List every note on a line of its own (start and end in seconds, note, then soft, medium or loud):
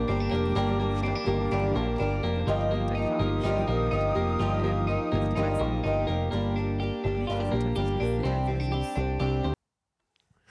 0.00 0.31 A#3 medium
0.00 1.42 G4 medium
0.00 2.32 A#4 medium
0.00 0.55 G5 medium
0.00 2.32 D6 medium
0.08 0.28 G1 loud
0.08 0.32 G3 medium
0.08 0.33 A#3 medium
0.08 0.20 C4 medium
0.08 0.32 D4 medium
0.08 0.31 G4 medium
0.20 1.03 D4 soft
0.32 0.52 F1 medium
0.32 0.55 G3 medium
0.32 0.56 A#3 medium
0.32 0.56 D4 medium
0.32 0.56 G4 medium
0.55 1.13 G1 loud
0.55 0.80 G2 medium
0.55 0.80 D3 medium
0.55 0.80 G3 medium
0.55 0.80 A#3 loud
0.55 0.79 D4 medium
0.55 0.78 G4 loud
0.55 2.32 A5 medium
0.80 1.01 G3 soft
0.80 1.03 A#3 medium
0.80 1.04 D4 medium
0.80 1.04 G4 medium
1.03 1.27 G3 medium
1.03 1.27 A#3 medium
1.03 1.15 C4 medium
1.03 1.26 D4 medium
1.03 1.25 G4 medium
1.15 1.51 D4 medium
1.26 1.47 G1 medium
1.26 1.50 G3 medium
1.26 1.51 A#3 medium
1.26 1.52 D4 medium
1.26 1.51 G4 medium
1.51 1.72 G1 loud
1.51 1.76 G2 loud
1.51 1.76 D3 medium
1.51 1.76 G3 medium
1.51 1.76 A#3 medium
1.51 1.75 D4 medium
1.51 1.74 G4 medium
1.75 1.95 A#1 loud
1.75 1.97 G3 soft
1.75 1.99 A#3 medium
1.75 1.99 D4 medium
1.75 2.00 G4 medium
1.98 2.20 G1 loud
1.98 2.23 G3 medium
1.98 2.24 A#3 medium
1.98 2.23 D4 medium
2.02 2.22 G4 medium
2.23 2.43 F1 loud
2.23 2.48 G3 medium
2.23 2.47 A#3 medium
2.23 2.48 D4 medium
2.23 2.48 G4 medium
2.47 3.05 G1 loud
2.47 2.72 G2 medium
2.47 2.72 D#3 medium
2.47 2.72 F3 loud
2.47 2.72 A#3 medium
2.47 2.72 D#4 loud
2.47 6.29 G4 medium
2.47 2.70 G4 loud
2.47 6.29 F5 medium
2.47 6.29 D#6 loud
2.71 2.93 F3 medium
2.71 2.95 A#3 medium
2.71 2.97 D#4 medium
2.71 2.96 G4 medium
2.95 3.19 F3 medium
2.95 3.20 A#3 medium
2.95 3.20 D#4 medium
2.99 3.18 G4 medium
3.19 3.39 G1 medium
3.19 3.44 F3 medium
3.19 3.44 A#3 medium
3.19 3.45 D#4 medium
3.19 3.44 G4 medium
3.44 3.64 G1 loud
3.44 3.68 G2 medium
3.44 3.68 D#3 medium
3.44 3.69 F3 medium
3.44 3.69 A#3 medium
3.44 3.67 D#4 medium
3.44 3.66 G4 loud
3.68 3.88 A#1 loud
3.68 3.90 F3 medium
3.68 3.91 A#3 medium
3.68 3.92 D#4 medium
3.68 3.92 G4 medium
3.91 4.12 G1 loud
3.91 4.16 F3 medium
3.91 4.15 A#3 medium
3.91 4.15 D#4 medium
3.91 4.14 G4 medium
4.15 4.36 F1 medium
4.15 4.39 F3 soft
4.15 4.40 A#3 medium
4.15 4.40 D#4 medium
4.15 4.40 G4 medium
4.39 4.97 G1 medium
4.39 4.64 G2 medium
4.39 4.64 D#3 medium
4.39 4.64 F3 loud
4.39 4.65 A#3 loud
4.39 4.64 D#4 medium
4.39 4.62 G4 loud
4.64 4.86 F3 soft
4.64 4.88 A#3 medium
4.64 4.89 D#4 medium
4.64 4.88 G4 medium
4.88 5.12 F3 medium
4.88 5.12 A#3 medium
4.88 5.12 D#4 medium
4.88 5.10 G4 medium
5.12 5.32 G1 loud
5.12 5.36 F3 medium
5.12 5.37 A#3 medium
5.12 5.37 D#4 medium
5.12 5.36 G4 medium
5.36 5.56 G1 loud
5.36 5.60 G2 medium
5.36 5.61 D#3 medium
5.36 5.61 F3 loud
5.36 5.61 A#3 medium
5.36 5.61 D#4 medium
5.36 5.59 G4 medium
5.61 5.80 A#1 loud
5.61 5.84 A#3 medium
5.61 5.85 D#4 medium
5.61 5.84 G4 medium
5.65 5.83 F3 medium
5.84 6.04 G1 medium
5.84 6.08 F3 medium
5.84 6.09 A#3 medium
5.84 6.08 D#4 medium
5.84 6.07 G4 medium
6.08 6.28 F1 medium
6.08 6.33 F3 medium
6.08 6.32 A#3 medium
6.08 6.33 D#4 medium
6.08 6.32 G4 medium
6.32 6.90 G1 medium
6.32 6.56 G2 medium
6.32 6.57 D3 medium
6.32 6.57 G3 medium
6.32 6.57 A#3 medium
6.32 6.56 D4 medium
6.32 6.55 G4 medium
6.56 6.78 G3 soft
6.56 6.80 A#3 soft
6.56 6.81 D4 medium
6.56 6.80 G4 soft
6.80 7.04 G3 medium
6.80 7.05 A#3 medium
6.80 7.05 D4 medium
6.80 7.03 G4 medium
7.04 7.24 G1 medium
7.04 7.29 G3 medium
7.04 7.30 A#3 soft
7.04 7.29 D4 medium
7.04 7.28 G4 medium
7.27 7.48 G1 medium
7.27 7.53 G2 medium
7.27 7.53 D3 loud
7.27 7.54 G3 medium
7.27 7.54 A#3 medium
7.27 7.40 F4 medium
7.32 7.53 D4 medium
7.32 7.52 G4 medium
7.40 7.75 G4 medium
7.51 7.72 A#1 medium
7.51 8.23 A#3 medium
7.51 7.77 D4 medium
7.51 7.77 G4 medium
7.56 7.75 G3 soft
7.56 7.76 A#3 soft
7.76 7.96 G1 medium
7.76 8.00 G3 medium
7.76 8.01 A#3 medium
7.76 8.00 D4 medium
7.76 7.99 G4 medium
8.00 8.20 A#1 medium
8.00 8.24 G3 soft
8.00 8.25 A#3 medium
8.00 8.25 D4 medium
8.00 8.25 G4 medium
8.24 8.82 C2 medium
8.24 8.49 C3 medium
8.24 8.49 G3 medium
8.24 8.49 C4 medium
8.24 8.48 D4 medium
8.24 8.47 G4 loud
8.47 8.60 C4 medium
8.47 8.72 D4 medium
8.47 8.72 G4 medium
8.51 8.71 C4 soft
8.60 8.94 D4 medium
8.71 8.96 G3 medium
8.71 8.97 C4 medium
8.71 8.97 D4 medium
8.71 8.95 G4 medium
8.97 9.16 C2 medium
8.97 9.20 C4 medium
8.97 9.20 D4 medium
8.97 9.21 G4 medium
9.19 9.40 C2 loud
9.19 9.44 C3 medium
9.19 9.44 G3 medium
9.19 9.45 C4 medium
9.19 9.44 D4 medium
9.19 9.42 G4 medium
9.43 9.54 D2 loud
9.43 9.54 C4 soft
9.43 9.54 D4 soft
9.43 9.54 G4 medium